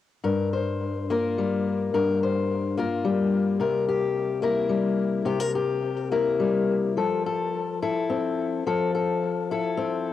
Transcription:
0.24 1.93 G2 medium
0.24 0.53 A#4 soft
0.53 1.09 C5 soft
1.10 2.77 A#3 soft
1.10 1.90 F4 soft
1.10 1.94 A#4 soft
1.38 2.81 G3 soft
1.94 3.60 G2 medium
1.94 2.23 A#4 medium
2.23 2.78 C5 soft
2.77 4.42 A#3 soft
2.77 3.57 F4 soft
2.77 3.60 A#4 medium
3.05 4.69 G3 medium
3.60 5.24 C3 medium
3.60 3.88 A#4 medium
3.89 4.43 G4 soft
4.42 6.10 A#3 soft
4.42 5.43 E4 medium
4.42 5.23 A#4 medium
4.69 5.21 G3 medium
5.25 6.96 C3 medium
5.25 5.40 G4 medium
5.40 5.53 A#4 soft
5.55 6.11 G4 soft
6.11 6.97 A#3 soft
6.11 7.00 E4 soft
6.11 6.94 A#4 medium
6.40 6.93 G3 soft
6.97 8.66 F3 medium
6.97 7.26 A4 soft
7.26 7.82 A4 soft
7.82 8.63 E4 soft
7.82 8.63 A4 medium
8.10 8.63 C4 soft
8.67 10.12 F3 medium
8.67 8.94 A4 medium
8.95 9.51 A4 soft
9.51 10.12 E4 medium
9.51 10.12 A4 medium
9.77 10.12 C4 medium

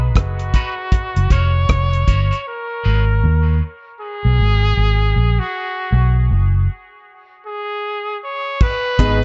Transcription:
0.00 0.16 B1 medium
0.16 0.52 F#1 medium
0.16 1.33 F#4 medium
0.16 kick loud
0.16 cross-stick loud
0.16 closed hi-hat medium
0.39 closed hi-hat medium
0.54 0.73 B3 medium
0.54 0.74 D#4 medium
0.54 0.74 F#4 medium
0.54 0.74 B4 medium
0.54 kick medium
0.54 closed hi-hat medium
0.92 kick loud
0.92 closed hi-hat loud
1.16 1.30 F#1 medium
1.16 closed hi-hat medium
1.30 1.67 F1 medium
1.30 1.50 A#3 medium
1.30 1.51 C#4 medium
1.30 1.51 F#4 medium
1.30 1.51 A#4 medium
1.30 2.47 C#5 loud
1.30 kick medium
1.30 closed hi-hat medium
1.69 2.06 F1 medium
1.69 kick loud
1.69 cross-stick loud
1.69 closed hi-hat medium
1.93 closed hi-hat soft
2.07 2.31 G1 medium
2.07 2.27 A#3 medium
2.07 2.27 C#4 medium
2.07 2.27 F#4 medium
2.07 2.28 A#4 medium
2.07 kick medium
2.07 closed hi-hat medium
2.31 2.41 A#3 medium
2.31 2.41 C#4 soft
2.31 2.40 F#4 medium
2.31 2.40 A#4 medium
2.31 closed hi-hat soft
2.48 3.58 A#4 medium
2.84 3.25 G#1 medium
2.84 3.03 B3 medium
2.84 3.04 D#4 medium
2.84 3.04 G#4 medium
2.84 3.04 B4 medium
3.24 3.60 D#2 loud
4.01 5.41 G#4 loud
4.25 4.38 B1 medium
4.39 4.75 G#1 medium
4.77 5.13 G#1 medium
5.16 5.38 A#1 medium
5.39 6.16 F#4 medium
5.92 6.29 B1 loud
6.31 6.67 F#1 loud
7.46 8.19 G#4 medium
8.24 8.64 C#5 medium
8.61 9.25 B4 loud
8.61 kick loud
8.61 crash medium
8.99 9.25 G#1 loud
8.99 9.17 B3 medium
8.99 9.18 B3 medium
8.99 9.19 D#4 medium
8.99 9.18 D#4 medium
8.99 9.19 G#4 medium
8.99 9.18 G#4 medium
8.99 9.19 B4 medium
8.99 kick medium
8.99 closed hi-hat medium

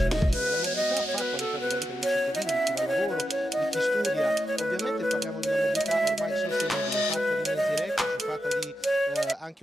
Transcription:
0.00 0.13 E1 loud
0.00 0.31 G#3 medium
0.00 0.31 F#4 medium
0.00 0.31 E5 medium
0.11 0.22 D#1 loud
0.11 0.28 D#5 medium
0.11 snare loud
0.11 closed hi-hat medium
0.22 0.32 E1 loud
0.22 kick loud
0.33 2.01 B3 medium
0.33 2.01 F#4 medium
0.33 0.63 B4 medium
0.33 3.70 F#5 medium
0.33 closed hi-hat medium
0.33 downlifter medium
0.64 0.73 C#5 medium
0.64 closed hi-hat medium
0.76 1.05 D#5 medium
0.97 closed hi-hat medium
1.07 1.16 C#5 medium
1.18 1.35 B4 medium
1.18 closed hi-hat medium
1.39 1.56 A4 medium
1.39 closed hi-hat medium
1.61 1.77 B4 medium
1.71 closed hi-hat medium
1.82 closed hi-hat medium
2.03 3.71 C#4 medium
2.03 3.71 E4 medium
2.03 2.33 C#5 loud
2.03 closed hi-hat medium
2.35 2.43 D#5 medium
2.35 closed hi-hat soft
2.42 2.75 E5 medium
2.42 closed hi-hat medium
2.49 closed hi-hat medium
2.67 closed hi-hat medium
2.77 2.86 D#5 medium
2.77 closed hi-hat medium
2.88 3.05 C#5 medium
3.09 3.26 B4 medium
3.20 closed hi-hat medium
3.31 3.48 C#5 medium
3.31 closed hi-hat medium
3.52 3.69 D#5 medium
3.52 closed hi-hat medium
3.73 5.42 A3 medium
3.73 5.42 E4 medium
3.73 4.03 B4 medium
3.73 5.42 C#5 medium
3.73 closed hi-hat medium
4.05 4.13 C#5 medium
4.05 closed hi-hat medium
4.16 4.46 D#5 medium
4.37 closed hi-hat medium
4.47 4.56 C#5 medium
4.58 4.75 B4 medium
4.58 closed hi-hat medium
4.79 4.97 A4 medium
4.79 closed hi-hat medium
5.01 5.18 B4 medium
5.11 closed hi-hat medium
5.22 closed hi-hat medium
5.43 7.12 G#3 medium
5.43 7.12 F#4 medium
5.43 5.74 C#5 medium
5.43 7.12 E5 medium
5.43 closed hi-hat medium
5.75 5.84 D#5 medium
5.75 closed hi-hat medium
5.81 closed hi-hat medium
5.86 6.16 E5 medium
5.86 closed hi-hat medium
5.91 closed hi-hat soft
6.07 closed hi-hat medium
6.18 6.26 D#5 medium
6.18 closed hi-hat medium
6.28 6.46 C#5 medium
6.28 reverse cymbal medium
6.50 6.67 B4 medium
6.60 closed hi-hat medium
6.71 6.88 C#5 medium
6.71 clap loud
6.71 closed hi-hat medium
6.92 7.09 D#5 medium
6.92 closed hi-hat medium
7.13 7.43 B4 medium
7.13 closed hi-hat medium
7.45 7.54 C#5 medium
7.45 closed hi-hat medium
7.56 7.86 D#5 medium
7.78 closed hi-hat medium
7.88 7.96 C#5 medium
7.99 8.16 B4 medium
7.99 clap loud
7.99 closed hi-hat medium
8.20 8.37 A4 medium
8.20 closed hi-hat medium
8.41 8.58 B4 medium
8.51 closed hi-hat medium
8.63 closed hi-hat medium
8.84 9.14 C#5 loud
8.84 closed hi-hat medium
9.16 9.24 D#5 medium
9.16 closed hi-hat soft
9.23 9.33 E5 medium
9.23 closed hi-hat medium
9.30 closed hi-hat medium

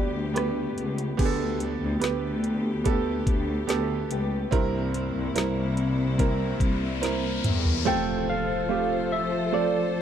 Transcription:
0.00 0.73 D2 medium
0.00 1.64 G3 medium
0.00 1.15 A3 medium
0.00 0.34 B3 medium
0.00 1.16 B3 medium
0.00 0.34 G4 medium
0.00 0.36 G4 medium
0.00 1.16 G4 medium
0.00 1.22 A4 medium
0.00 0.32 B4 medium
0.00 0.37 B4 medium
0.00 0.77 D5 loud
0.34 1.61 A3 medium
0.34 1.14 B3 medium
0.34 1.14 G4 medium
0.34 1.64 G4 medium
0.34 1.15 B4 medium
0.34 1.19 B4 medium
0.34 cross-stick loud
0.34 closed hi-hat medium
0.78 1.16 C#2 medium
0.78 closed hi-hat medium
0.98 closed hi-hat medium
1.17 1.78 D2 medium
1.17 2.40 D3 medium
1.17 4.49 A3 medium
1.17 1.97 B3 medium
1.17 4.49 B3 medium
1.17 1.98 G4 medium
1.17 4.49 G4 medium
1.17 1.26 G#4 medium
1.17 2.85 B4 medium
1.17 kick medium
1.17 closed hi-hat medium
1.17 crash medium
1.25 2.02 A4 medium
1.60 2.84 A3 soft
1.60 closed hi-hat medium
1.81 2.01 D2 medium
2.00 3.24 D2 medium
2.00 2.80 B3 medium
2.00 2.81 G4 medium
2.00 2.81 B4 medium
2.00 closed hi-hat medium
2.04 snare loud
2.44 closed hi-hat medium
2.84 4.10 A3 medium
2.84 3.64 B3 medium
2.84 3.65 G4 medium
2.84 4.11 G4 medium
2.84 3.65 A4 medium
2.84 3.68 B4 medium
2.84 kick medium
2.84 closed hi-hat medium
3.27 3.66 D2 medium
3.27 kick medium
3.27 closed hi-hat medium
3.67 4.08 D2 medium
3.67 4.47 B3 medium
3.67 4.48 G4 medium
3.67 4.48 A4 medium
3.67 4.11 B4 medium
3.67 snare loud
3.67 closed hi-hat medium
4.11 4.50 C#2 medium
4.11 4.61 A3 medium
4.11 6.19 G4 medium
4.11 4.53 B4 medium
4.11 closed hi-hat medium
4.51 5.11 C2 medium
4.51 5.73 G2 medium
4.51 7.82 C3 medium
4.51 7.86 C3 medium
4.51 7.82 G3 medium
4.51 7.82 A#3 medium
4.51 5.31 C4 loud
4.51 5.31 E4 medium
4.51 7.82 E4 medium
4.51 5.32 A#4 loud
4.51 6.19 A#4 medium
4.51 kick loud
4.51 closed hi-hat medium
4.51 riser medium
4.94 6.19 C4 medium
4.94 closed hi-hat medium
5.15 5.35 C2 loud
5.34 6.57 C2 loud
5.34 6.14 C4 medium
5.34 6.15 E4 medium
5.34 6.15 A#4 medium
5.34 snare loud
5.34 closed hi-hat medium
5.77 closed hi-hat medium
6.18 6.98 C4 medium
6.18 7.44 C4 medium
6.18 6.98 E4 medium
6.18 7.44 E4 medium
6.18 6.99 A#4 medium
6.18 7.01 A#4 medium
6.18 kick medium
6.18 closed hi-hat medium
6.60 7.40 C2 medium
6.60 kick medium
6.60 closed hi-hat medium
7.01 7.81 C4 medium
7.01 7.82 E4 medium
7.01 7.44 A#4 medium
7.01 7.82 A#4 medium
7.01 snare medium
7.01 closed hi-hat medium
7.44 7.83 E2 medium
7.44 8.45 C4 medium
7.44 7.95 E4 medium
7.44 7.95 A#4 medium
7.44 closed hi-hat medium
7.44 mid tom medium
7.65 floor tom medium
7.85 9.07 C3 medium
7.85 10.01 F3 medium
7.85 8.65 A3 loud
7.85 8.65 C4 loud
7.85 8.65 F4 medium
7.85 10.01 F4 medium
7.85 10.01 A4 medium
7.85 8.65 A4 loud
7.85 10.01 C5 medium
7.85 8.26 G5 loud
7.85 impact medium
8.30 9.14 F5 loud
8.69 9.48 A3 medium
8.69 9.48 C4 medium
8.69 9.49 F4 medium
8.69 9.49 G4 medium
9.12 9.55 E5 loud
9.52 10.01 A3 medium
9.52 10.01 C4 medium
9.52 10.01 F4 medium
9.52 10.01 A4 medium
9.52 10.01 D5 loud

